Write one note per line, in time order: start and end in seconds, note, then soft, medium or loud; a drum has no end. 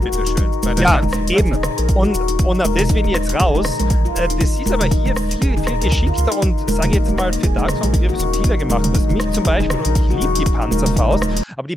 0.02 0.11 F#4 loud
0.02 shaker soft
0.12 0.43 D#1 medium
0.12 shaker medium
0.27 0.37 D#4 medium
0.27 closed hi-hat medium
0.27 shaker soft
0.37 0.51 D#4 medium
0.37 kick loud
0.37 closed hi-hat soft
0.37 shaker medium
0.53 shaker soft
0.63 0.94 D#1 loud
0.63 0.71 A#4 medium
0.63 high conga medium
0.63 shaker medium
0.77 closed hi-hat medium
0.77 mid tom medium
0.77 high conga medium
0.77 shaker soft
0.88 0.96 D#4 loud
0.88 kick loud
0.88 closed hi-hat soft
0.88 shaker medium
1.02 1.32 D#1 medium
1.02 high conga medium
1.02 low conga loud
1.02 shaker soft
1.13 1.21 D#4 medium
1.13 cross-stick medium
1.13 high conga loud
1.13 shaker medium
1.27 closed hi-hat medium
1.27 shaker soft
1.38 1.69 D#1 medium
1.38 1.52 G#4 medium
1.38 kick loud
1.38 closed hi-hat soft
1.38 shaker medium
1.53 1.59 D#4 loud
1.53 low conga medium
1.53 shaker soft
1.63 cross-stick medium
1.63 mid tom medium
1.63 shaker medium
1.78 2.08 A#1 medium
1.78 1.88 A#4 medium
1.78 closed hi-hat medium
1.78 shaker soft
1.89 kick loud
1.89 closed hi-hat soft
1.89 shaker medium
2.04 2.13 F#4 loud
2.04 shaker soft
2.14 2.45 D#1 medium
2.14 shaker medium
2.28 2.38 D#4 medium
2.28 closed hi-hat medium
2.28 shaker soft
2.39 2.53 D#4 medium
2.39 kick loud
2.39 closed hi-hat soft
2.39 shaker medium
2.54 shaker soft
2.64 2.95 D#1 loud
2.64 2.72 A#4 medium
2.64 high conga medium
2.64 shaker medium
2.79 closed hi-hat medium
2.79 mid tom medium
2.79 high conga medium
2.79 shaker soft
2.89 2.98 D#4 loud
2.89 kick loud
2.89 closed hi-hat soft
2.89 shaker medium
3.04 3.34 D#1 medium
3.04 high conga medium
3.04 shaker soft
3.14 3.23 D#4 medium
3.14 cross-stick medium
3.14 high conga medium
3.14 shaker medium
3.29 closed hi-hat medium
3.29 shaker soft
3.40 3.71 D#1 medium
3.40 3.53 G#4 medium
3.40 kick loud
3.40 closed hi-hat soft
3.40 shaker medium
3.55 3.61 D#4 loud
3.55 high conga medium
3.55 shaker soft
3.65 cross-stick medium
3.65 mid tom medium
3.65 low conga loud
3.65 shaker medium
3.79 4.09 A#1 loud
3.79 3.89 A#4 medium
3.79 closed hi-hat soft
3.79 high conga medium
3.79 shaker soft
3.90 kick loud
3.90 closed hi-hat soft
3.90 shaker medium
4.05 4.15 F4 loud
4.05 shaker soft
4.16 4.47 D#1 medium
4.16 shaker medium
4.30 4.40 D#4 medium
4.30 closed hi-hat medium
4.30 shaker soft
4.41 4.54 D#4 medium
4.41 kick loud
4.41 closed hi-hat soft
4.41 shaker medium
4.56 shaker soft
4.66 4.97 D#1 loud
4.66 4.74 A#4 medium
4.66 high conga loud
4.66 shaker medium
4.80 closed hi-hat medium
4.80 mid tom medium
4.80 high conga medium
4.80 shaker soft
4.91 4.99 D#4 loud
4.91 kick loud
4.91 closed hi-hat soft
4.91 shaker medium
5.05 5.35 D#1 medium
5.05 high conga medium
5.05 low conga loud
5.05 shaker soft
5.16 5.24 D#4 medium
5.16 cross-stick medium
5.16 high conga medium
5.16 shaker medium
5.31 closed hi-hat medium
5.31 shaker soft
5.42 5.83 D#1 medium
5.42 5.55 G#4 medium
5.42 kick loud
5.42 closed hi-hat soft
5.42 shaker medium
5.57 5.62 D#4 loud
5.57 low conga medium
5.57 shaker soft
5.67 cross-stick medium
5.67 mid tom medium
5.67 shaker medium
5.81 6.11 D#2 medium
5.81 5.91 A#4 medium
5.81 closed hi-hat medium
5.81 shaker soft
5.92 kick loud
5.92 closed hi-hat soft
5.92 shaker medium
6.07 6.16 F4 medium
6.07 low conga medium
6.07 shaker soft
6.17 6.26 C#2 loud
6.17 shaker medium
6.32 6.41 D#4 medium
6.32 closed hi-hat medium
6.32 shaker soft
6.42 11.44 C#3 medium
6.42 10.42 F#3 medium
6.42 8.42 A#3 medium
6.42 6.56 D#4 medium
6.42 11.44 D#4 medium
6.42 kick loud
6.42 closed hi-hat soft
6.42 shaker soft
6.58 shaker soft
6.68 6.99 D#1 loud
6.68 6.76 A#4 medium
6.68 high conga loud
6.68 shaker medium
6.82 closed hi-hat medium
6.82 mid tom medium
6.82 high conga medium
6.82 shaker soft
6.93 7.01 D#4 loud
6.93 kick loud
6.93 closed hi-hat soft
6.93 shaker medium
7.08 7.37 D#1 medium
7.08 high conga medium
7.08 shaker soft
7.18 7.26 D#4 medium
7.18 cross-stick medium
7.18 high conga medium
7.18 shaker medium
7.33 closed hi-hat medium
7.33 shaker soft
7.43 7.74 D#1 medium
7.43 7.57 G#4 medium
7.43 kick loud
7.43 closed hi-hat soft
7.43 shaker medium
7.57 7.64 D#4 loud
7.57 high conga medium
7.57 shaker soft
7.68 cross-stick medium
7.68 mid tom medium
7.68 low conga medium
7.68 shaker medium
7.83 8.13 A#1 loud
7.83 7.93 A#4 medium
7.83 closed hi-hat medium
7.83 high conga medium
7.83 shaker soft
7.94 kick loud
7.94 closed hi-hat soft
7.94 shaker medium
8.09 8.18 F#4 loud
8.09 shaker soft
8.19 8.50 D#1 medium
8.19 shaker medium
8.33 8.43 D#4 medium
8.33 closed hi-hat medium
8.33 shaker soft
8.44 10.44 G#3 medium
8.44 8.58 D#4 medium
8.44 kick loud
8.44 closed hi-hat soft
8.44 shaker soft
8.60 shaker soft
8.69 9.00 D#1 loud
8.69 8.78 A#4 medium
8.69 high conga medium
8.69 shaker medium
8.84 closed hi-hat medium
8.84 mid tom medium
8.84 high conga medium
8.84 shaker soft
8.95 9.03 D#4 medium
8.95 kick loud
8.95 closed hi-hat soft
8.95 shaker medium
9.09 9.39 D#1 medium
9.09 high conga medium
9.09 low conga medium
9.09 shaker soft
9.20 9.28 D#4 medium
9.20 cross-stick medium
9.20 high conga medium
9.20 shaker medium
9.34 closed hi-hat medium
9.34 shaker soft
9.45 9.76 D#1 medium
9.45 9.58 G#4 medium
9.45 kick loud
9.45 closed hi-hat soft
9.45 shaker medium
9.60 9.66 D#4 loud
9.60 low conga loud
9.60 shaker soft
9.70 cross-stick medium
9.70 mid tom medium
9.70 shaker medium
9.85 10.14 A#1 medium
9.85 9.95 A#4 medium
9.85 closed hi-hat medium
9.85 shaker soft
9.95 kick loud
9.95 closed hi-hat soft
9.95 shaker medium
10.10 10.20 F#4 loud
10.10 shaker soft
10.21 10.52 D#1 medium
10.21 shaker medium
10.35 10.45 D#4 medium
10.35 closed hi-hat medium
10.35 shaker soft
10.46 11.44 F3 medium
10.46 11.44 A#3 medium
10.46 10.59 D#4 medium
10.46 kick loud
10.46 closed hi-hat soft
10.46 shaker soft
10.61 shaker soft
10.71 11.02 D#1 loud
10.71 10.79 A#4 medium
10.71 high conga medium
10.71 shaker medium
10.86 closed hi-hat medium
10.86 mid tom medium
10.86 high conga medium
10.86 shaker soft
10.96 11.04 D#4 loud
10.96 kick loud
10.96 closed hi-hat soft
10.96 shaker soft
11.11 11.40 D#1 medium
11.11 high conga medium
11.11 shaker soft
11.21 11.30 D#4 medium
11.21 cross-stick medium
11.21 high conga medium
11.21 shaker medium
11.37 closed hi-hat medium
11.37 shaker soft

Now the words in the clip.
bitteschön. Bei der ja, ganzen eben. Und, und ab das ich jetzt raus. Äh, das ist aber hier viel, viel geschickter und sage jetzt mal für Dark Zone Begriffe subtiler gemacht, was mich zum Beispiel Beispiel, und ich liebe die Panzerfaust, aber die